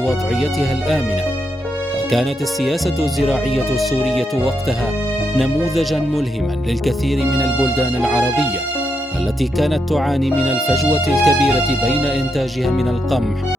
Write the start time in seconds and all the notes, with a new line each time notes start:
0.05 F#1 F#3 F#5
0.46 C#4
0.66 F#1
0.84 A#4 D#5
1.26 C#4
1.57 D#5
1.61 A#4 C#5
2.03 C#4
2.41 A#4 C#5
2.81 D#2 C#4 F5
3.19 G#1 G#3 D#5
3.59 D#4 D#5
4.00 G#4
4.38 F#1 C#5 F5
4.78 G#1 G#3 D#5
5.18 G#1 D#4
5.60 C5 D#5
6.00 D#4
6.39 C#2 F3
6.81 G#3
6.99 C#2
7.19 C#4 F5 F6
7.98 F4 G#4 G#5
8.39 F5 F6
8.75 C#4
9.14 C2
9.52 F1 F3
9.92 C4
10.31 D#4 F5 F6
10.70 F1
11.08 F3 G#4 G#5
11.48 G#1 F5 F6
11.87 C4
12.64 F#1 F#3
13.04 C#4
13.22 F#1
13.42 F#4 F#5 F#6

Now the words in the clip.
وضعيتها الآمنة. وكانت السياسة الزراعية السورية وقتها نموذجا ملهما للكثير من البلدان العربية. التي كانت تعاني من الفجوة الكبيرة بين إنتاجها من القمح